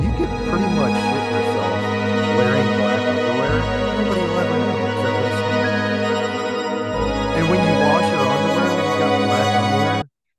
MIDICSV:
0, 0, Header, 1, 9, 480
1, 0, Start_track
1, 0, Time_signature, 4, 2, 24, 8
1, 0, Key_signature, 5, "minor"
1, 0, Tempo, 869565
1, 5533, End_track
2, 0, Start_track
2, 0, Title_t, "Celesta"
2, 0, Program_c, 0, 8
2, 0, Control_c, 0, 64, 127
2, 7, Control_c, 0, 64, 0
2, 109, Control_c, 0, 64, 127
2, 971, Note_on_c, 0, 95, 20
2, 1440, Note_on_c, 0, 94, 17
2, 2382, Note_off_c, 0, 95, 0
2, 2857, Note_off_c, 0, 94, 0
2, 3114, Note_on_c, 0, 92, 26
2, 3832, Note_on_c, 0, 71, 19
2, 3832, Note_on_c, 0, 83, 20
2, 3849, Control_c, 0, 64, 0
2, 3931, Control_c, 0, 64, 127
2, 4304, Note_off_c, 0, 92, 0
2, 4311, Note_on_c, 0, 92, 28
2, 5253, Note_off_c, 0, 71, 0
2, 5253, Note_off_c, 0, 83, 0
2, 5533, Note_off_c, 0, 92, 0
2, 5533, End_track
3, 0, Start_track
3, 0, Title_t, "Violin section"
3, 0, Program_c, 1, 48
3, 4, Note_on_c, 1, 87, 18
3, 6, Note_on_c, 1, 95, 20
3, 475, Note_on_c, 1, 85, 21
3, 2619, Note_off_c, 1, 87, 0
3, 3574, Note_off_c, 1, 85, 0
3, 3580, Note_off_c, 1, 95, 0
3, 5533, End_track
4, 0, Start_track
4, 0, Title_t, "Violin section"
4, 0, Program_c, 2, 48
4, 0, Note_on_c, 2, 80, 39
4, 933, Note_off_c, 2, 80, 0
4, 960, Note_on_c, 2, 75, 42
4, 1900, Note_off_c, 2, 75, 0
4, 1918, Note_on_c, 2, 73, 38
4, 2859, Note_off_c, 2, 73, 0
4, 2872, Note_on_c, 2, 75, 42
4, 3595, Note_off_c, 2, 75, 0
4, 3830, Note_on_c, 2, 80, 49
4, 4772, Note_off_c, 2, 80, 0
4, 4794, Note_on_c, 2, 78, 52
4, 5533, Note_off_c, 2, 78, 0
4, 5533, End_track
5, 0, Start_track
5, 0, Title_t, "Synth texture"
5, 0, Program_c, 3, 99
5, 0, Note_on_c, 3, 59, 44
5, 0, Note_on_c, 3, 70, 43
5, 0, Note_on_c, 3, 75, 41
5, 1893, Note_off_c, 3, 59, 0
5, 1894, Note_off_c, 3, 70, 0
5, 1894, Note_off_c, 3, 75, 0
5, 1905, Note_on_c, 3, 59, 43
5, 1906, Note_on_c, 3, 70, 46
5, 1906, Note_on_c, 3, 75, 46
5, 3810, Note_off_c, 3, 59, 0
5, 3810, Note_off_c, 3, 70, 0
5, 3810, Note_off_c, 3, 75, 0
5, 3838, Note_on_c, 3, 73, 45
5, 3841, Note_on_c, 3, 83, 46
5, 3842, Note_on_c, 3, 75, 47
5, 5533, Note_off_c, 3, 73, 0
5, 5533, Note_off_c, 3, 75, 0
5, 5533, Note_off_c, 3, 83, 0
5, 5533, End_track
6, 0, Start_track
6, 0, Title_t, "Violin section"
6, 0, Program_c, 4, 48
6, 11, Note_on_c, 4, 59, 23
6, 11, Note_on_c, 4, 70, 25
6, 1902, Note_off_c, 4, 59, 0
6, 1902, Note_off_c, 4, 70, 0
6, 1914, Note_on_c, 4, 59, 25
6, 1915, Note_on_c, 4, 70, 25
6, 3814, Note_off_c, 4, 59, 0
6, 3814, Note_off_c, 4, 70, 0
6, 3842, Note_on_c, 4, 61, 30
6, 3842, Note_on_c, 4, 71, 31
6, 5533, Note_off_c, 4, 61, 0
6, 5533, Note_off_c, 4, 71, 0
6, 5533, End_track
7, 0, Start_track
7, 0, Title_t, "Cello section"
7, 0, Program_c, 5, 48
7, 2, Note_on_c, 5, 44, 29
7, 1898, Note_off_c, 5, 44, 0
7, 1915, Note_on_c, 5, 44, 28
7, 3814, Note_off_c, 5, 44, 0
7, 3834, Note_on_c, 5, 44, 39
7, 5533, Note_off_c, 5, 44, 0
7, 5533, End_track
8, 0, Start_track
8, 0, Title_t, "Double bass section"
8, 0, Program_c, 6, 48
8, 1, Note_on_c, 6, 32, 27
8, 457, Note_off_c, 6, 32, 0
8, 1921, Note_on_c, 6, 32, 30
8, 2377, Note_off_c, 6, 32, 0
8, 3837, Note_on_c, 6, 32, 33
8, 4295, Note_off_c, 6, 32, 0
8, 5533, End_track
9, 0, Start_track
9, 0, Title_t, "Impact"
9, 0, Program_c, 7, 103
9, 0, Note_on_c, 7, 60, 26
9, 1918, Note_off_c, 7, 60, 0
9, 5533, End_track
0, 0, End_of_file